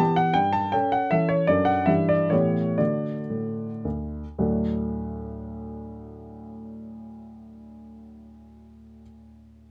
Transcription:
0.00 0.32 E3 soft
0.00 0.32 B3 soft
0.00 0.33 G4 soft
0.00 0.17 A5 medium
0.16 0.36 F#5 medium
0.34 0.72 G2 medium
0.34 0.53 G5 medium
0.53 0.73 A5 medium
0.72 1.08 C#4 medium
0.72 1.09 A4 medium
0.72 0.93 G5 medium
0.92 1.12 F#5 medium
1.11 1.45 E3 soft
1.11 1.45 C#4 soft
1.11 1.45 A4 soft
1.11 1.30 E5 medium
1.29 1.48 C#5 medium
1.47 1.87 F#2 medium
1.47 1.84 F#3 soft
1.47 1.85 D4 soft
1.47 1.85 A4 soft
1.47 1.67 D5 medium
1.65 1.87 F#5 medium
1.86 2.30 G2 medium
1.86 2.28 E3 soft
1.86 2.28 D4 soft
1.86 2.28 G4 soft
1.86 2.09 E5 medium
2.09 2.32 D5 medium
2.30 2.77 A2 soft
2.30 2.75 E3 soft
2.30 2.75 B3 soft
2.30 2.75 G4 soft
2.30 2.78 C#5 medium
2.78 3.15 D3 soft
2.78 3.20 A3 soft
2.78 3.20 F#4 soft
2.78 3.84 D5 medium
3.30 3.68 A2 soft
3.85 4.23 D2 soft
4.39 9.01 D2 soft
4.39 9.01 A2 soft
4.39 9.01 F#3 soft
4.39 9.02 A3 soft
4.39 9.02 D4 soft
4.39 9.02 F#4 soft

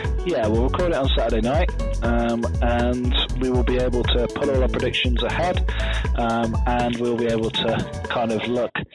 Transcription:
0.04 0.16 F#1 loud
0.04 0.12 F#4 medium
0.04 kick loud
0.04 cross-stick medium
0.04 low conga medium
0.04 shaker medium
0.18 0.28 F#4 loud
0.18 shaker soft
0.29 0.37 C#4 medium
0.29 open hi-hat medium
0.43 0.76 F#2 loud
0.43 0.54 B4 medium
0.43 cross-stick medium
0.43 high conga medium
0.43 shaker medium
0.54 0.67 A4 loud
0.54 kick loud
0.54 shaker medium
0.68 0.78 F#4 medium
0.68 shaker soft
0.79 0.91 E1 medium
0.79 cross-stick medium
0.79 open hi-hat medium
0.79 high conga loud
0.93 shaker medium
1.04 kick loud
1.04 shaker medium
1.18 1.28 F#4 medium
1.18 cross-stick medium
1.18 shaker soft
1.29 1.41 F#1 medium
1.29 open hi-hat medium
1.43 1.54 B4 medium
1.43 high conga medium
1.43 shaker medium
1.54 1.62 E4 medium
1.54 kick loud
1.54 shaker medium
1.68 2.01 F#1 loud
1.68 cross-stick medium
1.68 shaker soft
1.79 1.92 C#5 loud
1.79 open hi-hat medium
1.79 low conga loud
1.93 shaker medium
2.04 2.16 E1 loud
2.04 2.12 E5 medium
2.04 kick loud
2.04 cross-stick medium
2.04 low conga medium
2.04 shaker medium
2.18 2.24 G#3 medium
2.18 shaker soft
2.29 2.43 G#4 medium
2.29 open hi-hat medium
2.43 2.76 E2 loud
2.43 cross-stick medium
2.43 shaker medium
2.54 2.68 C#5 medium
2.54 kick loud
2.54 shaker medium
2.69 shaker soft
2.78 2.91 C#2 medium
2.78 cross-stick medium
2.78 open hi-hat medium
2.78 high conga loud
2.93 shaker medium
3.04 3.17 C#4 medium
3.04 kick loud
3.04 shaker medium
3.18 cross-stick medium
3.18 shaker soft
3.29 3.41 E1 medium
3.29 open hi-hat medium
3.29 high conga medium
3.43 high conga medium
3.43 shaker medium
3.54 3.68 C#5 medium
3.54 kick loud
3.54 shaker medium
3.68 4.01 E1 loud
3.68 3.78 G#4 medium
3.68 cross-stick medium
3.68 shaker soft
3.79 open hi-hat medium
3.79 high conga medium
3.93 4.03 G#4 medium
3.93 low conga medium
3.93 shaker medium
4.04 4.16 A1 medium
4.04 4.12 A4 medium
4.04 kick loud
4.04 cross-stick medium
4.04 low conga medium
4.04 shaker medium
4.18 4.28 A4 loud
4.18 shaker soft
4.29 4.37 E4 medium
4.29 open hi-hat medium
4.43 4.76 A2 loud
4.43 4.54 C#5 medium
4.43 cross-stick medium
4.43 high conga medium
4.43 shaker medium
4.54 4.67 B4 loud
4.54 kick loud
4.54 shaker medium
4.68 4.78 A4 medium
4.68 shaker soft
4.79 4.91 F#1 medium
4.79 cross-stick medium
4.79 open hi-hat medium
4.79 high conga medium
4.93 shaker medium
5.04 kick loud
5.04 shaker medium
5.18 5.28 A4 medium
5.18 cross-stick medium
5.18 shaker soft
5.29 5.41 A1 medium
5.29 open hi-hat medium
5.43 5.54 C#5 medium
5.43 high conga medium
5.43 shaker medium
5.54 5.62 F#4 medium
5.54 kick loud
5.54 shaker medium
5.69 6.01 A1 loud
5.69 cross-stick medium
5.69 shaker soft
5.79 5.92 E5 loud
5.79 open hi-hat medium
5.79 low conga loud
5.93 shaker medium
6.04 6.16 B1 medium
6.04 6.12 B5 medium
6.04 kick loud
6.04 cross-stick medium
6.04 low conga medium
6.04 shaker medium
6.19 6.24 F#4 medium
6.19 shaker soft
6.30 6.43 E5 medium
6.30 open hi-hat medium
6.43 6.76 F#1 loud
6.43 cross-stick medium
6.43 shaker medium
6.54 6.68 A5 medium
6.54 kick loud
6.54 shaker medium
6.68 shaker soft
6.79 6.91 A1 medium
6.79 cross-stick medium
6.79 open hi-hat medium
6.79 high conga medium
6.93 shaker medium
7.05 7.17 A4 medium
7.05 shaker medium
7.18 cross-stick medium
7.18 shaker soft
7.29 open hi-hat medium
7.29 high conga medium
7.43 high conga medium
7.43 shaker medium
7.54 7.68 A5 medium
7.54 open hi-hat medium
7.54 high tom medium
7.54 shaker medium
7.68 7.78 F#5 medium
7.68 cross-stick medium
7.68 high tom medium
7.68 high conga medium
7.68 shaker soft
7.79 8.03 D5 medium
7.79 7.84 E5 medium
7.79 open hi-hat medium
7.79 high conga loud
7.93 8.03 F#5 medium
7.93 mid tom medium
7.93 low conga medium
7.93 shaker medium
8.04 8.56 C#5 medium
8.04 cross-stick medium
8.04 downlifter medium
8.04 shaker soft
8.30 shaker medium
8.43 cross-stick medium
8.43 shaker soft
8.55 8.70 E5 medium
8.55 shaker soft

